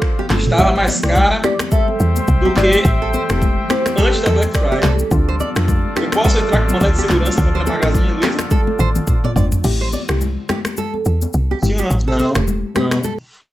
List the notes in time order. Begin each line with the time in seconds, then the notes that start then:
Already playing: D3 F3 A3 C4 F4 C5 D5 F5
0.02 finger snap, kick, cross-stick
0.19 G4, high conga
0.30 G1 A3 C4 D4 F4 A4, finger snap, cross-stick, clap, high conga, low conga
0.47 mid tom
0.58 A1 E3 G3 A3 C4 E4 G4 E5, kick, shaker
0.76 C5
0.87 D5, high conga, shaker
1.03 C2 A3 C4 E4 G4 D5, finger snap, cross-stick, shaker
1.15 kick, low conga, shaker
1.44 A3 C4 E4 G4 D5, finger snap, cross-stick, high conga, shaker
1.59 finger snap, cross-stick, high conga, shaker
1.71 A4 C5 E5 G5, kick, low conga, shaker
1.88 high conga
2.00 E2, shaker
2.16 C5, high conga, shaker
2.28 C2, kick, shaker
2.45 G4, high conga
2.57 G1 A3 C4 E4 G4 D5, clap, high conga, low conga, shaker
2.73 G4, shaker
2.85 A1 E5, kick, shaker
3.02 A4
3.13 C5, high conga, shaker
3.30 E1 A3 C4 E4 G4 A4, finger snap, cross-stick, shaker
3.42 kick, low conga, shaker
3.70 A3 C4 E4 G4 C5, finger snap, cross-stick, high conga, shaker
3.86 finger snap, cross-stick, high conga, shaker
3.98 G4 A4, kick, low conga, shaker
4.14 high conga
4.26 E2 A4, finger snap, cross-stick, shaker
4.42 high conga, shaker
4.54 D5, finger snap, kick, cross-stick, shaker
4.72 G4, high conga
4.83 C2 A3 C4 E4 G4 A4, finger snap, cross-stick, clap, high conga, low conga, shaker
4.99 shaker
5.11 D2 D3 F3 A3 C4 D4 F4 A4 D5, kick, shaker
5.28 C5
5.40 D5, high conga, shaker
5.56 F2 A3 C4 D4 F4, finger snap, cross-stick, shaker
5.68 kick, low conga, shaker
5.96 A3 C4 D4 F4 G4, finger snap, cross-stick, high conga, shaker
6.12 finger snap, cross-stick, high conga, shaker
6.24 A4, kick, low conga, shaker
6.41 high conga
6.53 A1, shaker
6.69 high conga, shaker
6.81 D2, kick, shaker
6.98 G4, high conga
7.09 C2 A3 C4 D4 F4, clap, high conga, low conga, shaker
7.26 F4, shaker
7.38 D2, kick, shaker
7.55 C5
7.66 A4, high conga, shaker
7.82 A1 A3 C4 D4 F4, finger snap, cross-stick, shaker
7.95 kick, low conga, shaker
8.23 A3 C4 D4 F4 G4, finger snap, cross-stick, clap, high conga, shaker
8.39 finger snap, cross-stick, high conga, shaker
8.51 A4, kick, high tom, low conga, shaker
8.67 high tom, high conga
8.79 A1 C5, mid tom, shaker
8.95 mid tom, high conga, shaker
9.07 kick, mid tom, shaker
9.24 D5, mid tom, high conga
9.36 G1 A3 C4 D4 F4 D5, floor tom, high conga, low conga, shaker
9.52 floor tom, shaker
9.64 A1 A3 C4 E4 G4, crash, shaker
9.81 C5
9.92 D5, high conga, shaker
10.09 C2 A3 C4 E4 G4, finger snap, cross-stick, shaker
10.21 low conga, shaker
10.49 A3 C4 E4 G4, finger snap, cross-stick, high conga, low conga, shaker
10.65 finger snap, cross-stick, high conga, shaker
10.77 A4, low conga, shaker
10.94 high conga
11.05 E2, shaker
11.22 high conga, shaker
11.33 C2, shaker
11.51 G4, high conga
11.62 G1 A3 C4 E4 G4, high conga, low conga, shaker
11.78 G4, shaker
11.90 A1, shaker
12.08 A4
12.19 C5, high conga, shaker
12.35 E1 A3 C4 E4 G4, finger snap, cross-stick, shaker
12.47 low conga, shaker
12.75 A3 C4 E4 G4, finger snap, cross-stick, high conga, low conga, shaker
12.91 finger snap, cross-stick, high conga, shaker
13.03 A4, low conga, shaker